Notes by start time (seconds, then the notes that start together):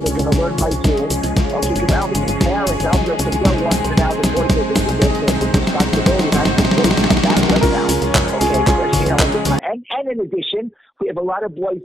Already playing: F3 G#3 C#4 G#4
0.06 C#2 C#3 G#3 C#4 F4 C#5, closed hi-hat, cabasa
0.19 C#2, closed hi-hat, cabasa
0.32 C#2, kick, snare, closed hi-hat, cabasa
0.45 C#3 G#3 C#4 F4 C#5
0.58 G#1, kick, closed hi-hat, cabasa
0.71 C#2, closed hi-hat, cabasa
0.84 C#2 C#3 G#3 C#4 F4 D#5, kick, snare, closed hi-hat, cabasa
0.97 closed hi-hat
1.10 C#2 C#3 G#3 C#4 F4 C#5, closed hi-hat, cabasa
1.23 C#2, closed hi-hat, cabasa
1.37 C#2 C#3 G#3 C#4 F4 C#5, kick, snare, closed hi-hat, cabasa
1.50 closed hi-hat
1.63 C#2, closed hi-hat, cabasa
1.76 G#1 C#3 G#3 C#4 F4 C#5, closed hi-hat, cabasa
1.89 G#1, kick, snare, closed hi-hat, cabasa
2.02 closed hi-hat, cabasa
2.15 G#1 C#3 G#3 C#4 F4 C#5, closed hi-hat, cabasa
2.28 G#1, closed hi-hat, cabasa
2.41 G#1, kick, snare, closed hi-hat, cabasa
2.54 C#3 G#3 C#4 F4 C#5
2.67 G#1, closed hi-hat, cabasa
2.80 G#1, closed hi-hat, cabasa
2.93 C#2 C#3 G#3 C#4 F4 D#5, kick, snare, closed hi-hat, cabasa
3.06 closed hi-hat
3.19 C#2 C3 G#3 C#4 F4 C#5, closed hi-hat, cabasa
3.32 C#2, closed hi-hat, cabasa
3.45 C2 C3 D#3 G#3 C4 D#4 C5, kick, snare, closed hi-hat, cabasa
3.58 closed hi-hat
3.71 C2, snare, closed hi-hat, cabasa
3.84 C2 C3 G#3 C4 D#4 C5, closed hi-hat, cabasa
3.97 C2, kick, snare, closed hi-hat, cabasa
4.11 closed hi-hat, cabasa
4.23 C2 C3 G#3 C4 D#4 C5, snare, closed hi-hat, cabasa
4.37 C2, closed hi-hat, cabasa
4.50 C2, kick, snare, closed hi-hat, cabasa
4.63 C3 G#3 C4 D#4 C5
4.76 G#1, kick, snare, closed hi-hat, cabasa
4.89 C2, closed hi-hat, cabasa
5.02 C2 C3 G#3 C4 D#4 D#5, kick, snare, closed hi-hat, cabasa
5.15 closed hi-hat
5.28 C2 C3 G#3 C4 D#4 C5, snare, closed hi-hat, cabasa
5.41 C2, closed hi-hat, cabasa
5.54 C2 C3 G#3 C4 D#4 F#4 C5, kick, snare, closed hi-hat, cabasa
5.67 snare, closed hi-hat, cabasa
5.80 C2, snare, closed hi-hat, cabasa
5.93 A#1 C3 G#3 C4 D#4 C5, snare, closed hi-hat, cabasa
6.06 G#1, kick, snare, closed hi-hat, cabasa
6.19 snare, closed hi-hat, cabasa
6.32 G#1 C3 G#3 C4 D#4 C5, snare, closed hi-hat, cabasa
6.45 G#1, snare, closed hi-hat, cabasa
6.58 A#1, kick, snare, closed hi-hat, cabasa
6.65 snare
6.71 C3 G#3 C4 D#4 C5, snare, closed hi-hat
6.78 snare
6.84 A#1, snare, closed hi-hat, cabasa
6.91 snare
6.97 A#1, snare, closed hi-hat, cabasa
7.04 snare
7.10 C2, kick, snare, closed hi-hat, cabasa
7.17 snare
7.23 C3 G#3 C4 D#4 A#4, snare, closed hi-hat
7.30 snare
7.37 C2, snare, closed hi-hat, cabasa
7.43 snare
7.50 C2, snare, closed hi-hat, cabasa
7.56 snare
7.61 C#2 C#3 F3 G#3 C#4 F4 G#4 A#4 C#5, kick, closed hi-hat, crash, cabasa
7.89 C#2, open hi-hat, cabasa
8.02 C#2 C#3 G#3 C#4 F4 C#5, closed hi-hat, cabasa
8.15 C#2, kick, clap, closed hi-hat, cabasa
8.28 closed hi-hat, cabasa
8.40 C#2 C#3 G#3 C#4 F4 G#4 C#5, open hi-hat, cabasa
8.54 C#2, closed hi-hat, cabasa
8.66 C#2 F4 G#4, kick, clap, closed hi-hat, cabasa
8.80 C#3 G#3 C#4 F4 C#5
8.93 G#1, kick, open hi-hat, high tom, cabasa
9.06 C#2, closed hi-hat, cabasa
9.19 C#2 C#3 G#3 C#4 F4 D#5, kick, clap, closed hi-hat, cabasa
9.32 closed hi-hat
9.45 C#2 C#3 G#3 C#4 F4 C#5, open hi-hat, high tom, cabasa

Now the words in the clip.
They're going to learn by Zoom. Okay, because I don't think the parents, I don't think Fendel wants to now the boy the, the, the, the, the responsibility of having the boys come back right now. Right. Okay, especially now when the and and in addition, we have a lot of boys